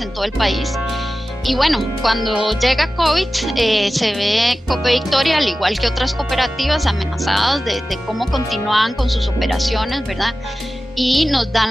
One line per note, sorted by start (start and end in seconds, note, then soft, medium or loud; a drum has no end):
0.00 0.31 F1 medium
0.00 0.17 G#3 medium
0.00 0.19 A#3 medium
0.00 0.17 C#4 medium
0.00 0.20 C#4 medium
0.00 0.17 F4 medium
0.00 0.20 G#4 medium
0.00 0.17 A#4 medium
0.00 0.20 C5 medium
0.32 1.39 A#1 medium
0.32 0.68 G#3 medium
0.32 0.73 A#3 soft
0.32 0.68 A#3 medium
0.32 0.68 C4 soft
0.32 0.68 C#4 soft
0.32 0.74 C#4 soft
0.32 0.69 F4 medium
0.32 0.74 G#4 medium
0.32 0.36 C5 medium
0.32 kick soft
0.32 ride medium
0.37 0.72 G#3 loud
0.37 0.73 C4 medium
0.37 0.73 F4 loud
0.37 0.75 C5 medium
0.37 0.73 C#5 loud
0.73 1.23 G#3 medium
0.73 1.23 C#4 loud
0.73 1.23 F4 medium
0.73 1.23 C5 loud
0.88 1.27 A#3 medium
0.88 1.28 C#4 medium
0.88 1.28 G#4 medium
0.88 1.28 C5 medium
0.88 hi-hat pedal medium
0.88 ride medium
1.28 1.43 G#3 medium
1.28 1.44 C4 medium
1.28 1.44 F4 medium
1.28 1.44 C#5 medium
1.28 ride soft
1.42 2.30 F1 medium
1.42 3.56 G#3 loud
1.42 1.81 A#3 soft
1.42 1.82 C#4 soft
1.42 3.56 F4 medium
1.42 1.82 G#4 soft
1.42 1.83 C5 soft
1.42 3.56 C5 medium
1.42 3.56 C#5 medium
1.42 kick soft
1.42 ride medium
1.78 1.94 G#3 medium
1.78 1.94 A#3 medium
1.78 1.95 C4 medium
1.78 1.95 C#4 medium
1.78 1.95 F4 medium
1.78 ride soft
1.96 2.35 A#3 medium
1.96 2.36 C#4 medium
1.96 2.36 G#4 medium
1.96 2.36 C5 medium
1.96 hi-hat pedal medium
1.96 ride medium
2.34 2.46 A#4 medium
2.34 2.45 C5 medium
2.34 2.46 C#5 medium
2.34 2.46 G#5 loud
2.34 muted upright bass stroke soft
2.34 ride soft
2.50 3.55 A#1 medium
2.50 2.89 A#3 medium
2.50 2.90 C#4 medium
2.50 2.90 G#4 medium
2.50 2.91 C5 medium
2.50 kick soft
2.50 ride medium
3.05 3.44 A#3 medium
3.05 3.44 C#4 medium
3.05 3.44 G#4 medium
3.05 3.45 C5 medium
3.05 hi-hat pedal medium
3.05 ride medium
3.42 4.09 G#3 medium
3.42 4.09 A#3 medium
3.42 4.10 C4 medium
3.42 4.10 C#4 medium
3.42 4.10 F4 medium
3.42 3.53 A#4 medium
3.42 3.54 C5 medium
3.42 3.54 C#5 medium
3.42 3.54 G#5 loud
3.42 ride soft
3.58 4.63 F1 medium
3.58 3.97 A#3 soft
3.58 3.98 C#4 medium
3.58 3.98 G#4 soft
3.58 3.99 C5 medium
3.58 kick soft
3.58 ride medium
4.13 4.52 A#3 medium
4.13 4.52 C#4 medium
4.13 4.52 G#4 medium
4.13 4.52 C5 medium
4.13 hi-hat pedal medium
4.13 ride medium
4.51 ride soft
4.67 5.71 D#2 medium
4.67 5.06 D#3 soft
4.67 6.19 F#3 medium
4.67 5.06 F#3 soft
4.67 6.19 A#3 soft
4.67 6.19 C#4 medium
4.67 5.02 C#4 medium
4.67 5.07 C#4 medium
4.67 6.20 D#4 medium
4.67 5.07 F4 soft
4.67 5.02 F#4 medium
4.67 5.02 A#4 medium
4.67 5.02 D#5 loud
4.67 6.20 F5 medium
4.67 kick soft
4.67 ride medium
5.05 5.71 C#4 medium
5.05 5.71 F#4 medium
5.05 5.72 A#4 loud
5.05 5.71 D#5 loud
5.05 snare medium
5.05 ride medium
5.21 5.60 D#3 medium
5.21 5.60 F#3 medium
5.21 5.60 C#4 medium
5.21 5.61 F4 medium
5.21 hi-hat pedal medium
5.75 6.43 A#1 medium
5.75 6.14 D#3 soft
5.75 6.14 F#3 soft
5.75 6.13 A#3 medium
5.75 6.15 C#4 soft
5.75 6.13 F4 medium
5.75 6.15 F4 soft
5.75 6.12 F#4 medium
5.75 6.13 C#5 medium
5.75 kick soft
5.75 ride medium
6.13 6.66 C#4 medium
6.13 6.66 F#4 medium
6.13 6.67 A#4 medium
6.13 6.66 F5 loud
6.28 6.68 D#3 medium
6.28 6.68 F#3 medium
6.28 6.68 C#4 medium
6.28 7.12 D#4 medium
6.28 6.68 F4 medium
6.28 7.12 C#5 medium
6.28 7.12 D#5 medium
6.28 7.12 F5 loud
6.28 hi-hat pedal medium
6.28 ride medium
6.45 6.62 C#2 medium
6.63 6.81 D2 medium
6.63 7.17 A#3 medium
6.63 7.17 F#4 medium
6.63 7.17 C#5 medium
6.67 7.17 F4 medium
6.82 7.86 D#2 medium
6.82 7.22 D#3 soft
6.82 7.22 F#3 soft
6.82 7.23 C#4 soft
6.82 7.23 F4 soft
6.82 kick soft
6.82 ride medium
7.19 7.35 F#3 medium
7.19 7.35 A#3 medium
7.19 7.91 A#3 medium
7.19 7.35 C#4 medium
7.19 7.35 D#4 medium
7.19 7.35 F4 medium
7.19 7.91 F4 medium
7.19 7.91 F#4 medium
7.19 7.91 C5 loud
7.36 7.75 D#3 medium
7.36 7.76 F#3 medium
7.36 7.76 C#4 medium
7.36 7.76 F4 medium
7.36 hi-hat pedal medium
7.36 ride medium
7.74 ride soft
7.90 8.94 A#1 medium
7.90 8.29 D#3 soft
7.90 8.30 F#3 soft
7.90 8.28 F#3 medium
7.90 8.30 C#4 soft
7.90 8.28 C#4 medium
7.90 8.30 F4 soft
7.90 8.28 F4 medium
7.90 8.29 A#4 medium
7.90 kick soft
7.90 ride medium
8.27 8.80 C#4 medium
8.27 8.79 A#4 medium
8.27 8.79 D#5 loud
8.27 kick medium
8.27 crash medium
8.31 8.80 F#4 medium
8.44 8.83 D#3 medium
8.44 8.83 F#3 medium
8.44 8.83 C#4 medium
8.44 8.84 F4 medium
8.44 8.70 F#4 medium
8.44 8.70 C#5 medium
8.44 8.70 D#5 medium
8.44 8.70 F5 medium
8.44 hi-hat pedal medium
8.84 10.95 G#3 medium
8.84 10.95 F4 medium
8.84 10.95 C5 medium
8.84 10.95 C#5 medium
8.98 9.85 A#1 medium
8.98 9.37 A#3 soft
8.98 9.37 C#4 medium
8.98 9.38 G#4 soft
8.98 9.38 C5 medium
8.98 kick soft
8.98 ride medium
9.36 9.51 G#3 medium
9.36 9.51 A#3 medium
9.36 9.51 C4 medium
9.36 9.52 C#4 medium
9.36 9.51 F4 medium
9.52 9.91 A#3 medium
9.52 9.91 C#4 medium
9.52 9.91 G#4 medium
9.52 9.92 C5 medium
9.52 hi-hat pedal medium
9.52 ride medium
9.88 10.04 B1 medium
9.88 ride soft
10.05 11.09 F1 medium
10.05 10.44 A#3 medium
10.05 10.45 C#4 medium
10.05 10.45 G#4 medium
10.05 10.46 C5 medium
10.05 kick soft
10.05 ride medium
10.43 10.55 A#4 medium
10.43 10.54 C5 medium
10.43 10.54 C#5 medium
10.43 10.54 G#5 medium
10.60 10.99 A#3 medium
10.60 10.99 C#4 medium
10.60 10.99 G#4 medium
10.60 11.00 C5 medium
10.60 hi-hat pedal medium
10.60 ride medium
11.13 11.66 A#1 medium
11.13 11.52 A#3 soft
11.13 11.52 C#4 soft
11.13 11.53 G#4 medium
11.13 11.53 C5 medium
11.13 kick soft
11.13 ride medium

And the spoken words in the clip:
en todo el país. Y bueno, cuando llega COVID, eh, se ve Cope Victoria, al igual que otras cooperativas, amenazadas de, de cómo continúan con sus operaciones, ¿verdad? Y nos dan